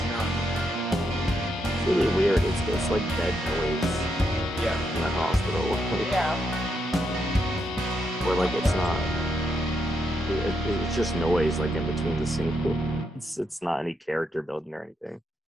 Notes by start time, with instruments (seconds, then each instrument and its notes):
Already playing: distorted electric guitar A#2 F3, clean electric guitar D5
0.00 distorted electric guitar A#3 D4 F4
0.18 picked electric bass F1, distorted electric guitar A#2 F3 A#3 D4 F4, clean electric guitar D5, crash
0.55 distorted electric guitar F3 A#3 D4 F4, crash
0.73 distorted electric guitar A#3 D4 F4, muted distorted electric guitar stroke
0.91 picked electric bass F1, clean electric guitar A#3 D5, snare, crash
1.09 distorted electric guitar A#3 D4 F4
1.27 distorted electric guitar F3 A#3 D4 F4, clean electric guitar D5, kick, crash
1.45 distorted electric guitar A#3 D4 F4, muted distorted electric guitar stroke
1.63 picked electric bass F1, distorted electric guitar A#2 F3 A#3 D4 F4, crash
1.81 distorted electric guitar A#3 D4 F4
2.00 picked electric bass F1, distorted electric guitar F3 A#3 D4 F4, clean electric guitar D5, crash
2.17 distorted electric guitar A#3 D4 F4
2.36 picked electric bass D#1, distorted electric guitar D#2 A#2 D#3 F#3 A#3 D#4, kick, crash
2.72 picked electric bass D#1, distorted electric guitar D#3 F#3 A#3 D#4, clean electric guitar D#5, crash
2.91 distorted electric guitar D#3 F#3 A#3 D#4
3.08 picked electric bass D#1, distorted electric guitar D#2 A#2 D#3 F#3 A#3 D#4, clean electric guitar C#5, crash
3.45 picked electric bass D#1, distorted electric guitar D#3 F#3 A#3 D#4, crash
3.64 distorted electric guitar D#3 F#3 A#3 D#4, muted distorted electric guitar stroke
3.82 picked electric bass D#1, clean electric guitar F#3 D#5, snare, crash
4.00 distorted electric guitar D#3 F#3 A#3 D#4
4.19 picked electric bass D#1, distorted electric guitar D#3 F#3 A#3 D#4, clean electric guitar C#5, kick, crash
4.38 distorted electric guitar D#3 F#3 A#3 D#4, muted distorted electric guitar stroke
4.56 picked electric bass D#1, distorted electric guitar D#2 A#2 D#3 F#3 A#3 D#4, crash
4.75 distorted electric guitar D#3 F#3 A#3 D#4
4.95 picked electric bass D#1, distorted electric guitar D#3 F#3 A#3 D#4, clean electric guitar C#5, crash
5.13 distorted electric guitar D#3 F#3 A#3 D#4
5.33 picked electric bass B1, distorted electric guitar B2 F#3 B3 D#4 F#4, kick, crash
5.72 picked electric bass B1, distorted electric guitar F#3 B3 D#4 F#4, clean electric guitar D#5, crash
5.91 distorted electric guitar B3 D#4 F#4
6.11 picked electric bass B1, distorted electric guitar B2 F#3 B3 D#4 F#4, clean electric guitar C#5, crash
6.51 distorted electric guitar F#3 B3 D#4 F#4, crash
6.72 distorted electric guitar B3 D#4 F#4, muted distorted electric guitar stroke
6.93 picked electric bass B1, clean electric guitar B3 D#5, snare, crash
7.14 distorted electric guitar B3 D#4 F#4
7.34 distorted electric guitar F#3 B3 D#4 F#4, clean electric guitar C#5, kick, crash
7.56 distorted electric guitar B3 D#4 F#4, muted distorted electric guitar stroke, snare
7.77 picked electric bass B1, distorted electric guitar B2 F#3 B3 D#4 F#4, crash
7.99 distorted electric guitar B3 D#4 F#4
8.21 picked electric bass B1, distorted electric guitar F#3 B3 D#4 F#4, clean electric guitar C#5, crash
8.43 distorted electric guitar B3 D#4 F#4
8.65 picked electric bass D#1, distorted electric guitar D#2 A#2 D#3 F#3 A#3 D#4, clean electric guitar D#5, kick, ride bell